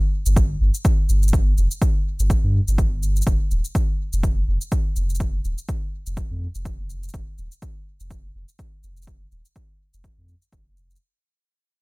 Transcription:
0.26 sub bass G1, cabasa
0.36 kick, cabasa
0.61 sub bass G1
0.74 cabasa
0.85 kick, cabasa
1.09 sub bass G1, cabasa
1.23 cabasa
1.28 cabasa
1.33 kick, cabasa
1.57 sub bass F1, cabasa
1.71 cabasa
1.82 kick, cabasa
2.19 sub bass G1, cabasa
2.30 kick, cabasa
2.43 sub bass G2
2.68 sub bass G1, cabasa
2.78 kick, cabasa
3.03 cabasa
3.16 cabasa
3.22 cabasa
3.27 sub bass F1, kick
3.51 sub bass D#1, cabasa
3.65 cabasa
3.75 kick, cabasa
4.13 sub bass F1, cabasa
4.23 kick, cabasa
4.48 sub bass F1
4.61 cabasa
4.72 kick, cabasa
4.96 sub bass F1, cabasa
5.10 cabasa
5.15 cabasa
5.20 kick, cabasa
5.44 sub bass D#1, cabasa
5.58 cabasa
5.69 kick, cabasa
6.06 sub bass F1, cabasa
6.17 kick, cabasa
6.30 sub bass F2
6.55 sub bass F1, cabasa
6.65 kick, cabasa
6.90 cabasa
7.03 cabasa
7.09 cabasa
7.14 sub bass F1, kick, cabasa
7.38 sub bass D#1, cabasa
7.52 cabasa
7.62 kick, cabasa
8.00 sub bass F1, cabasa
8.11 kick, cabasa
8.35 sub bass F1
8.48 cabasa
8.59 kick, cabasa
8.83 sub bass F1, cabasa
8.97 cabasa
9.02 cabasa
9.07 kick
9.32 sub bass D#1, cabasa
9.45 cabasa
9.56 kick, cabasa
9.94 sub bass F1, cabasa
10.04 kick, cabasa
10.18 sub bass F2
10.29 cabasa
10.42 cabasa
10.53 sub bass F1, kick, cabasa
10.77 cabasa
10.90 cabasa
10.96 cabasa

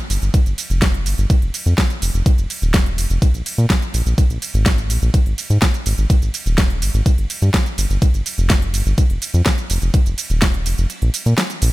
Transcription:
0.10 analog synth bass G1, open hi-hat, ride, shaker
0.22 analog synth bass G1, closed hi-hat, shaker
0.34 kick, closed hi-hat, ride, shaker
0.46 analog synth bass G1, closed hi-hat, shaker
0.58 open hi-hat, ride, shaker
0.70 analog synth bass F1, closed hi-hat, shaker
0.82 kick, snare, closed hi-hat, ride, shaker
0.94 closed hi-hat
1.06 analog synth bass G1, open hi-hat, ride, shaker
1.18 analog synth bass G1, closed hi-hat, shaker
1.30 kick, closed hi-hat, ride, shaker
1.42 analog synth bass F1, closed hi-hat
1.54 open hi-hat, ride, shaker
1.66 analog synth bass F2, closed hi-hat, shaker
1.78 kick, snare, closed hi-hat, ride, shaker
1.90 closed hi-hat, shaker
2.02 analog synth bass F1, open hi-hat, ride, shaker
2.14 analog synth bass F1, closed hi-hat, shaker
2.26 kick, closed hi-hat, ride, shaker
2.38 analog synth bass F1, closed hi-hat, shaker
2.50 open hi-hat, ride, shaker
2.62 analog synth bass D#1, closed hi-hat, shaker
2.74 kick, snare, closed hi-hat, ride, shaker
2.86 closed hi-hat
2.98 analog synth bass F1, open hi-hat, ride, shaker
3.10 analog synth bass F1, closed hi-hat, shaker
3.22 kick, closed hi-hat, ride, shaker
3.34 analog synth bass A#1, closed hi-hat, shaker
3.46 open hi-hat, ride, shaker
3.58 analog synth bass A#2, closed hi-hat, shaker
3.70 kick, snare, closed hi-hat, ride, shaker
3.82 closed hi-hat, shaker
3.94 analog synth bass A#1, open hi-hat, ride, shaker
4.06 analog synth bass A#1, closed hi-hat, shaker
4.18 kick, closed hi-hat, ride, shaker
4.30 analog synth bass A#1, closed hi-hat, shaker
4.42 open hi-hat, ride, shaker
4.54 analog synth bass G#1, closed hi-hat, shaker
4.66 kick, snare, closed hi-hat, ride, shaker
4.78 closed hi-hat, shaker
4.90 analog synth bass A#1, open hi-hat, ride, shaker
5.02 analog synth bass A#1, closed hi-hat, shaker
5.14 kick, closed hi-hat, ride, shaker
5.26 analog synth bass G#1, closed hi-hat
5.38 open hi-hat, ride, shaker
5.50 analog synth bass G#2, closed hi-hat, shaker
5.62 kick, snare, closed hi-hat, ride, shaker
5.74 closed hi-hat, shaker
5.86 analog synth bass G#1, open hi-hat, ride, shaker
5.98 analog synth bass G#1, closed hi-hat, shaker
6.10 kick, closed hi-hat, ride, shaker
6.22 analog synth bass G#1, closed hi-hat, shaker
6.34 open hi-hat, ride, shaker
6.46 analog synth bass D#1, closed hi-hat, shaker
6.58 kick, snare, closed hi-hat, ride, shaker
6.70 closed hi-hat
6.82 analog synth bass G#1, open hi-hat, ride, shaker
6.94 analog synth bass G#1, closed hi-hat, shaker
7.06 kick, closed hi-hat, ride, shaker
7.18 analog synth bass G1, closed hi-hat
7.30 open hi-hat, ride, shaker
7.42 analog synth bass G2, closed hi-hat, shaker
7.54 kick, snare, closed hi-hat, ride, shaker
7.66 closed hi-hat, shaker
7.78 analog synth bass G1, open hi-hat, ride, shaker
7.90 analog synth bass G1, closed hi-hat, shaker
8.02 kick, closed hi-hat, ride, shaker
8.14 analog synth bass G1, closed hi-hat, shaker
8.26 open hi-hat, ride, shaker
8.38 analog synth bass F1, closed hi-hat, shaker
8.50 kick, snare, closed hi-hat, ride, shaker
8.62 closed hi-hat
8.74 analog synth bass G1, open hi-hat, ride, shaker
8.86 analog synth bass G1, closed hi-hat, shaker
8.98 kick, closed hi-hat, ride, shaker
9.10 analog synth bass F1, closed hi-hat
9.22 open hi-hat, ride, shaker
9.34 analog synth bass F2, closed hi-hat, shaker
9.46 kick, snare, closed hi-hat, ride, shaker
9.58 closed hi-hat, shaker
9.70 analog synth bass F1, open hi-hat, ride, shaker
9.82 analog synth bass F1, closed hi-hat, shaker
9.94 kick, closed hi-hat, ride, shaker
10.06 analog synth bass F1, closed hi-hat, shaker
10.18 open hi-hat, ride, shaker
10.30 analog synth bass D#1, closed hi-hat, shaker
10.42 kick, snare, closed hi-hat, ride, shaker
10.54 closed hi-hat
10.66 analog synth bass F1, open hi-hat, ride, shaker
10.78 analog synth bass F1, closed hi-hat, shaker
10.90 closed hi-hat, ride, shaker
11.02 analog synth bass A#1, closed hi-hat
11.14 open hi-hat, ride, shaker
11.26 analog synth bass A#2, closed hi-hat, shaker
11.38 snare, closed hi-hat, ride, shaker
11.50 closed hi-hat, shaker
11.62 analog synth bass A#1, open hi-hat, ride, shaker

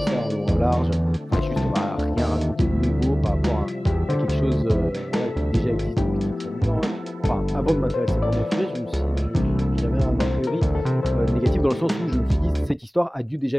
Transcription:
Already playing: reed electric piano D3 D4 E4 F4 B4 C5, tonewheel organ D3 A3 C4 D4, tenor saxophone D5
0.07 snare, closed hi-hat
0.30 closed hi-hat
0.48 analog synth bass E2, kick, closed hi-hat
0.72 snare, closed hi-hat
0.92 closed hi-hat
1.14 closed hi-hat
1.31 analog synth bass C2, reed electric piano D3 D4 F4 B4 E5 C6, kick, closed hi-hat
1.41 reed electric piano C5
1.56 analog synth bass C2, reed electric piano A5, snare, closed hi-hat
1.75 reed electric piano F5, snare, closed hi-hat
1.98 analog synth bass D2, closed hi-hat
2.17 analog synth bass D#2, reed electric piano E5, open hi-hat
2.41 closed hi-hat
2.58 analog synth bass D2, tonewheel organ C3 F3 G3 E5, reed electric piano F3 G3 C4 E4, kick, closed hi-hat
2.83 closed hi-hat
3.03 closed hi-hat
3.24 kick, closed hi-hat
3.44 reed electric piano F4, snare, closed hi-hat
3.68 closed hi-hat
3.86 analog synth bass E2, reed electric piano G4, kick, closed hi-hat
4.09 analog synth bass D3, reed electric piano C5, closed hi-hat
4.28 analog synth bass D2, closed hi-hat
4.52 closed hi-hat
4.70 analog synth bass E2, kick, closed hi-hat
4.95 snare, closed hi-hat
5.13 reed electric piano A4, snare, closed hi-hat
5.36 analog synth bass D2, closed hi-hat
5.54 analog synth bass G#1, kick, closed hi-hat
5.70 reed electric piano F4
5.79 closed hi-hat
5.97 analog synth bass G1, reed electric piano F3 A3 B3 E4 G4, tonewheel organ F3 B3 E4 A4, kick, closed hi-hat
6.21 closed hi-hat
6.40 closed hi-hat
6.62 analog synth bass A1, kick, closed hi-hat
6.83 snare, closed hi-hat
7.06 closed hi-hat
7.24 analog synth bass G1, reed electric piano A4, kick, closed hi-hat
7.49 closed hi-hat
7.66 reed electric piano B4, closed hi-hat
7.90 closed hi-hat
7.94 reed electric piano C5
8.08 analog synth bass A1, kick, closed hi-hat
8.23 reed electric piano D5
8.33 snare, closed hi-hat
8.51 snare, closed hi-hat
8.75 closed hi-hat
8.93 analog synth bass C#2, closed hi-hat
9.17 closed hi-hat
9.33 analog synth bass C2, tonewheel organ A#2 D3 E4, reed electric piano E3 A3 A#3 D4, kick, closed hi-hat
9.59 closed hi-hat
9.78 closed hi-hat
10.00 kick, closed hi-hat
10.19 reed electric piano C5, snare, closed hi-hat
10.44 reed electric piano A#4, closed hi-hat
10.62 analog synth bass D2, kick, closed hi-hat
10.75 reed electric piano A4
10.85 analog synth bass C3, closed hi-hat
11.03 analog synth bass C2, reed electric piano C5, closed hi-hat
11.27 closed hi-hat
11.45 analog synth bass D2, reed electric piano G4, kick, closed hi-hat
11.70 snare, closed hi-hat
11.89 snare, closed hi-hat
12.12 analog synth bass C2, closed hi-hat
12.30 analog synth bass D2, tonewheel organ C3 D3 G3, kick, closed hi-hat
12.55 closed hi-hat

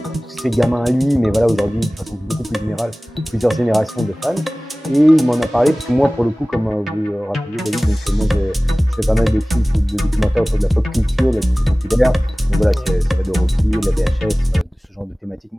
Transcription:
Already playing: ambient pad B3 G4 E5 B5, swell
0.04 sub bass E1, synth arpeggio sound E3, cabasa, high woodblock
0.14 synth arpeggio sound E3, closed hi-hat, riser, low bongo, cabasa
0.38 sub bass E1, closed hi-hat, cabasa, high woodblock
0.53 sub bass E1, closed hi-hat, low bongo, cabasa, claves
0.62 synth arpeggio sound E3, cross-stick, closed hi-hat, cabasa
0.86 sub bass E1, closed hi-hat, cabasa
1.01 synth arpeggio sound E3, closed hi-hat, cabasa
1.10 closed hi-hat, cabasa
1.25 high woodblock
1.34 sub bass E1, closed hi-hat, cabasa
1.48 synth arpeggio sound E3, closed hi-hat, cabasa
1.58 cross-stick, closed hi-hat, cabasa
1.82 sub bass B1, synth arpeggio sound E3, closed hi-hat, low conga, cabasa, claves
1.97 sub bass E1, closed hi-hat, cabasa
2.06 closed hi-hat, low bongo, cabasa
2.30 sub bass E1, synth arpeggio sound E3, closed hi-hat, cabasa, high woodblock
2.45 sub bass E1, closed hi-hat, low bongo, cabasa
2.55 cross-stick, closed hi-hat, cabasa
2.69 synth arpeggio sound E3
2.78 sub bass E1, closed hi-hat, cabasa
2.93 closed hi-hat, cabasa
3.02 closed hi-hat, cabasa
3.17 synth arpeggio sound E3, claves
3.26 sub bass E1, closed hi-hat, cabasa
3.41 closed hi-hat, cabasa
3.50 synth arpeggio sound E3, cross-stick, closed hi-hat, cabasa
3.74 sub bass B1, closed hi-hat, low conga, cabasa
3.89 sub bass E1, closed hi-hat, cabasa, high woodblock
3.98 synth arpeggio sound E3, closed hi-hat, low bongo, cabasa
4.22 sub bass E1, closed hi-hat, cabasa, high woodblock
4.37 sub bass E1, synth arpeggio sound E3, closed hi-hat, low bongo, cabasa
4.46 cross-stick, closed hi-hat, cabasa, claves
4.70 sub bass E1, closed hi-hat, cabasa
4.85 synth arpeggio sound E3, closed hi-hat, cabasa
4.95 closed hi-hat, cabasa
5.09 high woodblock
5.19 sub bass E1, synth arpeggio sound E3, closed hi-hat, cabasa
5.33 closed hi-hat, cabasa
5.42 cross-stick, closed hi-hat, cabasa
5.66 sub bass B1, synth arpeggio sound E3, closed hi-hat, low conga, cabasa
5.81 sub bass E1, closed hi-hat, cabasa, claves
6.05 synth arpeggio sound E3
6.53 synth arpeggio sound E3
6.87 synth arpeggio sound E3
7.35 synth arpeggio sound D3
7.59 synth arpeggio sound F#3, closed hi-hat
7.66 closed hi-hat
7.73 synth arpeggio sound E3, closed hi-hat
7.78 closed hi-hat
7.83 synth arpeggio sound E3, kick, crash, low bongo, cabasa
7.97 closed hi-hat
8.06 sub bass E1, closed hi-hat, cabasa, claves, high woodblock
8.21 sub bass E1, closed hi-hat, low bongo, low conga, cabasa
8.30 synth arpeggio sound E3, kick, cross-stick, closed hi-hat, cabasa
8.54 sub bass E1, closed hi-hat, cabasa
8.68 synth arpeggio sound E3, cabasa, claves
8.79 kick, cabasa
8.93 closed hi-hat, high woodblock
9.02 sub bass E1, closed hi-hat, cabasa
9.17 synth arpeggio sound E3, cabasa
9.26 kick, cross-stick, cabasa, claves
9.41 closed hi-hat
9.50 sub bass B1, synth arpeggio sound E3, closed hi-hat, low conga, cabasa
9.65 sub bass E1, closed hi-hat, cabasa
9.75 kick, low bongo, cabasa
9.89 closed hi-hat, claves
9.98 sub bass E1, synth arpeggio sound E3, closed hi-hat, cabasa, high woodblock
10.13 sub bass E1, closed hi-hat, low bongo, cabasa
10.22 kick, cross-stick, closed hi-hat, cabasa
10.37 synth arpeggio sound E3
10.46 sub bass E1, closed hi-hat, cabasa, claves
10.61 cabasa
10.70 kick, cabasa
10.85 synth arpeggio sound E3
10.94 sub bass E1, kick, closed hi-hat, cabasa
11.08 closed hi-hat, cabasa, claves
11.18 synth arpeggio sound E3, kick, cross-stick, cabasa
11.33 closed hi-hat
11.42 sub bass B1, closed hi-hat, low conga, cabasa
11.56 sub bass E1, closed hi-hat, cabasa, high woodblock
11.66 synth arpeggio sound E3, kick, low bongo, cabasa, claves
11.81 closed hi-hat
11.90 sub bass E1, closed hi-hat, cabasa, high woodblock
12.05 sub bass E1, synth arpeggio sound E3, closed hi-hat, low bongo, low conga, cabasa
12.15 kick, cross-stick, closed hi-hat, cabasa
12.29 claves
12.38 sub bass E1, closed hi-hat, cabasa
12.53 synth arpeggio sound E3, cabasa
12.62 kick, cabasa
12.77 closed hi-hat, high woodblock
12.86 sub bass E1, synth arpeggio sound E3, closed hi-hat, cabasa, claves
13.01 cabasa
13.10 kick, cross-stick, cabasa
13.25 closed hi-hat
13.34 sub bass B1, synth arpeggio sound E3, closed hi-hat, low conga, cabasa
13.49 sub bass E1, closed hi-hat, cabasa, claves
13.59 kick, low bongo, cabasa
13.73 synth arpeggio sound E3, closed hi-hat
13.83 sub bass E1, closed hi-hat, cabasa, high woodblock
13.97 sub bass E1, closed hi-hat, low bongo, cabasa
14.06 kick, cross-stick, closed hi-hat, cabasa, claves
14.21 synth arpeggio sound E3
14.30 sub bass E1, closed hi-hat, cabasa
14.45 cabasa
14.54 synth arpeggio sound E3, kick, cabasa

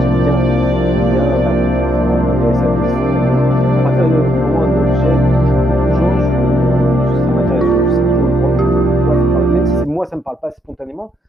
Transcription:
Already playing: synth drone C2 C3, analog synth pad C3 F3 A#3 D4, synth texture D5
7.61 synth bell F4
8.59 synth bell G4

